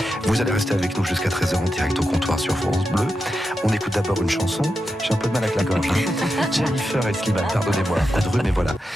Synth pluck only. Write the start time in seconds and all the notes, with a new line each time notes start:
0.11 C#6
0.24 A4
0.35 F#5
0.47 F#4
0.59 F#4
0.71 C#5
0.83 F#5
0.95 F#4
1.07 F#5
1.19 F#4
1.30 F#4
1.43 C#5
1.54 F#5
1.66 F#4
1.78 F#5
1.90 F#4
2.02 F#4
2.14 C#5
2.26 F#5
2.38 F#4
2.49 F#5
2.62 F#4
2.73 F#4
2.86 C#5
2.97 F#5
3.09 F#4
3.21 F#5
3.33 F#4
3.45 F#4
3.57 C#5
3.68 F#5
3.81 F#4
3.92 F#5
4.05 F#4
4.16 A4
4.28 E5
4.40 A5
4.52 A4
4.64 A5
4.76 A4
4.88 A4
5.00 E5
5.11 A5
5.24 A4
5.35 A5
5.47 A4
5.59 A4
5.71 E5
5.83 A5
5.95 A4
6.07 A5
6.19 A4
6.30 A4
6.43 E5
6.54 A5
6.66 A4
6.78 A5
6.90 A4
7.02 A4
7.14 E5
7.26 C#5
7.38 C#5
7.49 E5
7.62 E4
7.73 C#5
7.85 A4
7.97 F#4
8.09 C#5
8.21 F#5
8.33 F#4
8.45 F#5
8.57 F#4
8.68 F#4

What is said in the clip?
Vous allez rester avec nous jusqu'à 13h en direct au comptoir sur France Bleu. On écoute d'abord une chanson. J'ai un peu de mal avec la gorge. hein. Jennifer et Slimane, pardonnez-moi, un coup de rue, mais voilà.